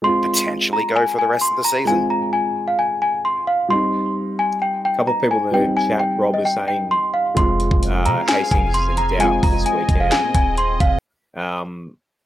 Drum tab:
HH |----------------|----------------|----------------|----------------|
SD |----------------|----------------|----------------|----------------|
BD |----------------|----------------|----------------|----------------|

HH |x-x-x-x-x-x-x-x-|x-o-x-x-x-x-x-x-|
SD |--------o-------|--------o-------|
BD |o--o------o-----|--o---o---o---o-|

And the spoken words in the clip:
potentially go for the rest of the season. A couple of people in the chat, Rob, is saying uh, Hastings is in doubt for this weekend. Um,